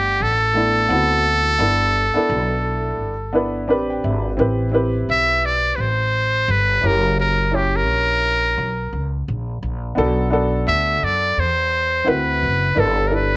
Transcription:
Already playing: G1 A3 B3 D4 G4 F#5
0.20 A1 A4
0.54 A3 B3 D4 E4
0.89 D2 B3 C4 E4 F#4
1.58 G1 B3 D4 E4 A4
2.14 B3 D4 E4 A4, muted upright bass stroke
2.29 B1
2.99 G1
3.33 B3 D4 E4 B4
3.68 A1 C4 D4 G4 B4 B5
3.90 G5
4.04 G#1 E5
4.37 A1 C4 E4 G4 B4
4.72 C4 E4 G4 B4
5.09 B1 E5
5.46 D5
5.76 A1 B4
5.81 C5
6.48 G1 B4
6.81 F#1 C#4 E4 G4 A#4
6.86 A#4
7.20 A#4
7.51 C#4 E4 G4 C#5
7.76 A#4
7.88 A#1
8.58 B1
8.93 C#2
9.28 A#1
9.62 A#1
9.95 B1 B3 D4 F#4 A4
10.30 B3 D4 F#4 A4
10.68 D2 E5
11.03 F#2 D5
11.38 E2 C5
12.04 D2 C4 E4 F#4 B4
12.09 B4
12.43 F#1
12.75 G1 D4 E4 A4 B4
12.79 A4
13.07 D4 E4 A4 A#4
13.12 B4 D5

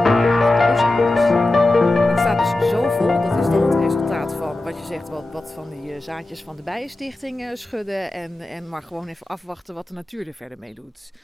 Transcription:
Already playing: F3 F5
0.05 A#1 A#2 D5
0.24 A#4
0.41 D5
0.60 F5
0.79 A#5
0.98 A#4
1.16 D5
1.30 F3
1.36 F5
1.54 D5
1.74 A#4
1.81 F3
1.96 D5
2.18 F5
2.39 A#5
2.62 A#4
2.84 D5
3.00 F3
3.09 F5
3.30 C2
3.38 G2
3.46 E3
3.54 G3
3.62 C4
3.70 E4

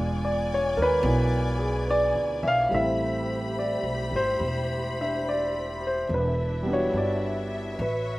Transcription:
Already playing: E1 G#3 B3 D4 F4 D5 G#5
0.25 D5
0.54 C#5
0.77 D#2 A#4
0.82 B4
1.03 B1 B3 E4
1.59 G#4
1.88 B4 D5
2.15 D2 D5
2.43 B1 E5
2.48 F5
2.69 A1 G3 A3 C4 G4 C5 B5
2.74 E4 E5
3.59 D5
3.83 B1
4.11 G#1
4.16 C5
4.40 E1
5.01 D4 E5
5.29 D5
5.87 C5
6.09 E1 D4 E4 E5
6.14 B4
6.62 G3 B3
6.70 D4 F#4 C#5
6.93 G1
6.98 D5
7.77 A1 F#4 B4 C#5
7.82 B4

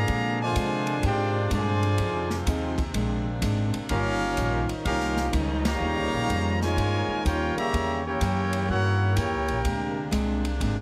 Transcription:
Already playing: D3 F3 A#3 G#4 D5 F5 A#5
0.07 A#2 C3 G#3 A#3 C4 D4, kick, ride
0.42 D3 F3 G#3 F4 C5 D5 G#5
0.55 A#2 C3 G#3 C4 D4, kick, hi-hat pedal, ride
0.87 ride
1.03 G#2 A#2 G#3 C4 D4 F4 G4 G5, kick, ride
1.07 C5 D5
1.50 G2 A#2 G#3 C4 D4 G#4, kick, hi-hat pedal, ride
1.54 D3 F3 F4 C5 D5 G#5
1.83 ride
1.98 F2 F3 C4 D#4 F4 G#4, kick, ride
2.30 snare
2.46 D#2 F3 C4 D#4 G#4, kick, hi-hat pedal, ride
2.78 kick, ride
2.94 A#1 A#2 G#3 A#3 C4 D4, kick, ride
3.42 G#1 A#2 G#3 C4 D4, kick, hi-hat pedal, ride
3.73 muted upright bass stroke, ride
3.89 G1 D#3 F3 G3 A#3 C#4 D#4 F4 G4 A#4 F5, kick, ride
4.37 A#1 D#3 G3 C#4 F4, kick, hi-hat pedal, ride
4.69 muted upright bass stroke, ride
4.85 C2 D#3 G3 A#3 C#4 F4 G4 A#4 F5, kick, ride
5.00 snare
5.17 snare
5.33 C#2 D#3 G3 C#4 F4, kick, hi-hat pedal, ride
5.65 C#3 G3 A#3 G4 C#5 F5 A#5, snare, ride
5.80 D#2 D#3 G3 C#4 F4
5.96 C#2
6.12 A#1
6.29 F2 D#3 G3 C#4 F4, kick, hi-hat pedal, ride
6.61 A#2 C#3 G#3 F4 A#4 C#5 G#5, snare
6.76 G2 D#3 G3 C#4 F4, kick, ride
7.07 muted upright bass stroke
7.24 D#2 D#3 G3 A#3 C#4 F4 G4 A#4 C#5 G5, kick, hi-hat pedal, ride
7.55 C#3 G3 A#3 G4 C#5 E5 A#5, muted upright bass stroke, ride
7.73 E2 E3 A#3 C#4 G4, kick, ride
7.77 C#3
8.04 A#3 C#4 E4 G4 A#4 C#5 G5
8.21 F#2 E3 A#3 C#4 G4, kick, hi-hat pedal, ride
8.53 ride
8.68 G2 E3 A#3 C#4 E4 F#4 G4 A#4 C#5 F#5, kick
9.16 E2 E3 A#3 C#4 E4 G4 A#4 C#5 G5, kick, hi-hat pedal, ride
9.33 C#2
9.48 A#1, ride
9.64 D2 A#2 C3 G#3 C4 D4, kick, ride
10.11 C2 A#2 G#3 C4 D4, kick, hi-hat pedal, ride
10.45 ride
10.60 G#1 A#2 G#3 C4 D4, kick, ride

